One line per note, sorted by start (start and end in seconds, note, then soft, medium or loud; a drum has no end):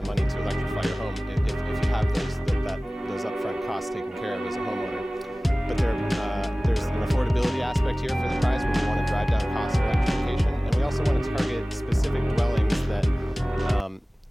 0.00 0.15 F#1 medium
0.05 closed hi-hat medium
0.17 0.67 F1 loud
0.17 1.41 G#3 loud
0.17 1.41 C4 medium
0.17 1.42 D#4 loud
0.17 1.42 G4 loud
0.17 kick loud
0.17 closed hi-hat medium
0.51 closed hi-hat medium
0.71 1.33 G#1 medium
0.83 snare loud
0.83 closed hi-hat medium
1.16 closed hi-hat medium
1.37 1.79 F1 medium
1.37 kick medium
1.48 2.41 G#3 loud
1.48 2.42 C4 medium
1.48 2.42 D#4 medium
1.48 2.42 G4 loud
1.48 closed hi-hat medium
1.83 2.13 G#1 medium
1.83 kick medium
1.83 closed hi-hat medium
2.02 kick loud
2.15 2.45 F1 medium
2.15 snare loud
2.15 closed hi-hat medium
2.48 2.78 F1 medium
2.48 2.79 G#3 medium
2.48 2.80 C4 medium
2.48 2.80 D#4 medium
2.48 2.80 G4 medium
2.48 kick loud
2.48 closed hi-hat medium
2.69 closed hi-hat medium
2.81 4.05 G3 loud
2.81 4.05 B3 medium
2.81 4.05 D4 medium
2.81 4.06 F#4 loud
4.12 5.36 G3 loud
4.12 5.36 B3 medium
4.12 5.37 D4 medium
4.12 5.37 F#4 loud
5.44 5.94 F1 loud
5.44 6.69 G3 loud
5.44 6.68 G#3 loud
5.44 6.69 C4 medium
5.44 6.69 D#4 loud
5.44 5.75 F5 loud
5.44 kick loud
5.44 closed hi-hat medium
5.77 7.06 G#5 medium
5.77 kick loud
5.77 closed hi-hat medium
5.98 6.60 G#1 loud
6.10 snare loud
6.10 closed hi-hat medium
6.44 closed hi-hat medium
6.65 7.06 F1 medium
6.65 kick loud
6.75 7.70 G3 loud
6.75 7.69 G#3 loud
6.75 7.69 C4 medium
6.75 7.69 D#4 loud
6.75 closed hi-hat medium
7.10 7.40 G#1 loud
7.10 8.05 A#5 medium
7.10 kick loud
7.10 closed hi-hat medium
7.30 kick loud
7.43 7.73 F1 medium
7.43 snare loud
7.43 closed hi-hat medium
7.76 8.06 F1 loud
7.76 8.07 G#3 medium
7.76 8.07 C4 medium
7.76 8.07 D#4 medium
7.76 8.08 G4 medium
7.76 kick loud
7.76 closed hi-hat medium
8.09 8.58 E1 loud
8.09 9.33 F#3 loud
8.09 9.32 G3 loud
8.09 9.33 B3 loud
8.09 9.33 D4 loud
8.09 8.39 G5 loud
8.09 closed hi-hat loud
8.30 snare soft
8.42 9.70 G#5 loud
8.42 kick loud
8.42 closed hi-hat medium
8.62 9.24 F1 loud
8.74 snare loud
8.74 closed hi-hat medium
9.07 closed hi-hat medium
9.28 9.70 E1 medium
9.28 kick medium
9.40 10.65 F#3 loud
9.40 10.64 G3 loud
9.40 10.64 B3 loud
9.40 10.64 D4 loud
9.40 closed hi-hat medium
9.73 10.04 F1 loud
9.73 10.23 G5 loud
9.73 kick loud
9.73 closed hi-hat medium
9.94 kick loud
10.06 10.40 E1 medium
10.06 snare loud
10.06 closed hi-hat medium
10.39 10.69 F#1 loud
10.39 kick loud
10.39 closed hi-hat medium
10.72 11.22 F1 loud
10.72 11.96 G#3 loud
10.72 11.96 C4 medium
10.72 11.97 D#4 loud
10.72 11.97 G4 loud
10.72 kick loud
10.72 closed hi-hat medium
11.06 kick loud
11.06 closed hi-hat medium
11.26 11.88 G#1 loud
11.38 snare loud
11.38 closed hi-hat medium
11.71 closed hi-hat medium
11.92 12.34 F1 loud
11.92 kick medium
12.03 12.96 G#3 loud
12.03 12.97 C4 medium
12.03 12.97 D#4 loud
12.03 12.97 G4 loud
12.03 closed hi-hat medium
12.38 kick medium
12.38 closed hi-hat medium
12.57 kick loud
12.70 13.00 F1 medium
12.70 snare loud
12.70 closed hi-hat medium
13.03 13.33 F1 medium
13.03 13.34 G#3 medium
13.03 13.35 C4 medium
13.03 13.35 D#4 medium
13.03 13.35 G4 medium
13.03 kick loud
13.03 closed hi-hat medium
13.36 13.80 E1 loud
13.36 13.80 G3 loud
13.36 13.80 B3 medium
13.36 13.80 D4 loud
13.36 13.80 F#4 loud
13.36 closed hi-hat loud
13.58 snare soft
13.69 kick loud
13.69 closed hi-hat medium